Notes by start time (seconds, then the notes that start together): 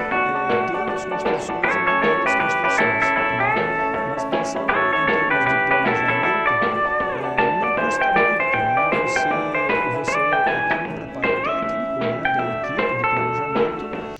Already playing: D4 F#4
0.00 A3 A4
0.10 B2 D3 A3 D4 F#4 D5 F#5 A5, kick, closed hi-hat
0.34 A3 D4 F#4 D5 F#5 A5, muted upright bass stroke, closed hi-hat
0.49 A2 D3 A3 D4 F#4 D5 F#5 A5, snare, closed hi-hat
0.73 A3 D4 F#4 D5 F#5 A5, muted upright bass stroke, closed hi-hat
0.87 F#2 D3 A3 D4 F#4 D5 F#5 A5, kick, closed hi-hat
1.11 F#2 A3 D4 F#4 D5 F#5 A5
1.25 F#2 D3 A3 D4 F#4 D5 F#5 A5, snare, closed hi-hat
1.48 A3 D4 F#4 D5 F#5 A5, muted upright bass stroke, kick, closed hi-hat
1.63 A1 A2 E3 A3 C#4 E4 A4 C#5 E5 A5, kick, closed hi-hat
1.87 A3 C#4 E4 A4 C#5 E5 G#5, muted upright bass stroke, closed hi-hat
2.01 E2 A2 E3 A3 C#4 E4 A4 C#5 E5 A5, snare, closed hi-hat
2.25 A3 C#4 E4 G4 B4 C#5 E5 A5, muted upright bass stroke, closed hi-hat
2.39 F#2 E3 E4 G4 B4 C#5 E5 A5, kick, closed hi-hat
2.63 A2 A3 C#4 E4 G4 B4 C#5 E5 A5
2.77 F#2 A2 E3 A3 C#4 E4 A4 C#5 E5 A5, snare, closed hi-hat
3.02 A3 C#4 E4 A4 C#5 E5 A5, kick, closed hi-hat
3.16 F#2 A2 E3 A3 C#4 E4 A4 C#5 E5 A5, kick, closed hi-hat
3.40 A3 C#4 E4 A4 C#5 E5 A5, muted upright bass stroke, closed hi-hat
3.54 E2 A2 E3 A3 C#4 E4 C#5 E5 A5, snare, closed hi-hat
3.78 A3 C#4 E4 C#5 E5 A5, muted upright bass stroke, closed hi-hat
3.93 C#2 E3 A3 C#4 E4 C#5 E5 A5, kick, closed hi-hat
4.17 C#2 A3 C#4 E4 C#5 E5 A5
4.30 D2 A2 E3 A3 C#4 E4 C#5 E5 G#5, snare, closed hi-hat
4.55 A3 C#4 E4 C#5 E5 A5 B5, kick, closed hi-hat
4.69 A1 A2 E3 A3 C#4 E4 A4 C#5 E5 A5, kick, closed hi-hat
4.93 C#4 E4 A4 C#5 E5 A5, muted upright bass stroke, closed hi-hat
4.97 A3
5.07 E2 A2 E3 A3 C#4 E4 A4 C#5 E5 A5, snare, closed hi-hat
5.30 E4 G4 B4 C#5 E5 A5, muted upright bass stroke, closed hi-hat
5.34 A3 C#4
5.45 F#2 E3 A3 C#4 E4 G4 B4 C#5 E5 A5, kick, closed hi-hat
5.70 A2 A3 C#4 G4 B4 C#5 E5 A5
5.84 C#2 A2 E3 A3 C#4 E4 A4 C#5 E5 F#5, snare, closed hi-hat
6.08 A3 C#4 E4 A4 C#5 E5 A5, kick, closed hi-hat
6.22 D2 D3 A3 D4 E4 F#4 A4 D5 F#5 A5, kick, closed hi-hat
6.47 A3 D4 F#4 D5 F#5 A5, muted upright bass stroke, closed hi-hat
6.60 A2 D3 A3 D4 F#4 D5 F#5 A5, snare, closed hi-hat
6.84 A3 D4 F#4 D5 F#5 A5, muted upright bass stroke, closed hi-hat
6.99 F#2 D3 A3 D4 F#4 D5 F#5 A5, kick, closed hi-hat
7.23 F#2 A3 D4 F#4 D5 F#5 A5
7.37 F#2 D3 A3 D4 F#4 D5 F#5 A5, snare, closed hi-hat
7.62 A3 D4 F#4 D5 F#5 A5, kick, closed hi-hat
7.76 E1 E2 B2 E3 G#3 D4 E4 B4 C5 E5 G#5, kick, closed hi-hat
8.00 E3 G#3 D4 E4 B4 E5 G5 G#5, muted upright bass stroke, closed hi-hat
8.15 B1 E2 B2 E3 G#3 D4 E4 B4 D5 E5 G#5, snare, closed hi-hat
8.39 E3 G#3 D4 E4 B4 C5 E5 G#5, muted upright bass stroke, closed hi-hat
8.53 C#2 E3 G#3 D4 E4 B4 E5 G5 G#5, kick, closed hi-hat
8.77 E2 E3 G#3 D4 E4 B4 D5 E5 G#5
8.91 C#2 E2 B2 E3 G#3 D4 E4 B4 C5 E5 G#5, snare, closed hi-hat
9.15 E3 G#3 D4 E4 B4 E5 G5 G#5, muted upright bass stroke, kick, closed hi-hat
9.30 D2 E2 B2 E3 G#3 D4 E4 B4 D5 E5 G#5, kick, closed hi-hat
9.54 E3 G#3 D4 E4 B4 C5 E5 G#5, muted upright bass stroke, closed hi-hat
9.69 B1 E2 B2 E3 G#3 D4 E4 B4 E5 G#5, snare, closed hi-hat
9.93 E3 G#3 D4 E4 B4 E5 G#5, muted upright bass stroke, closed hi-hat
10.07 G#1 E3 G#3 D4 B4 D5 E5 G#5, kick, closed hi-hat
10.12 E4
10.31 G#1 G#3 D4 E4 B4 E5 G5 G#5
10.36 E3
10.46 B1 E2 B2 E3 G#3 D4 E4 B4 E5 G#5, snare
10.70 E3 G#3 D4 E4 B4 E5 G#5, muted upright bass stroke, floor tom
10.84 A1 A2 E3 A3 C#4 E4, kick, closed hi-hat
11.08 A3 C#4 E4, muted upright bass stroke
11.22 A1 E3 A3 C#4 E4 C5, snare, closed hi-hat
11.47 A3 C#4 E4 E5, closed hi-hat
11.61 A1 A2 E3 A3 C#4 E4, kick, closed hi-hat
11.85 A1 A3 C#4 E4
11.99 C#2 E3 A3 C#4 E4, snare, closed hi-hat
12.23 A3 C#4 E4 G5, muted upright bass stroke, closed hi-hat
12.38 D2 D3 A3 D4 F#4 E5, kick, closed hi-hat
12.61 A3 D4 F#4 D5
12.76 F#2 D3 A3 D4 F#4 C5, snare, closed hi-hat
13.00 A3 D4 F#4 A4, muted upright bass stroke, closed hi-hat
13.14 F#2 D3 A3 D4 F#4, kick, closed hi-hat
13.37 D4 F#4, muted upright bass stroke
13.41 A3
13.52 B1 D3 A3 D4 F#4, snare, closed hi-hat
13.77 A3 D4 F#4, muted upright bass stroke, closed hi-hat
13.91 D2 D3 A3 D4 F#4, kick, closed hi-hat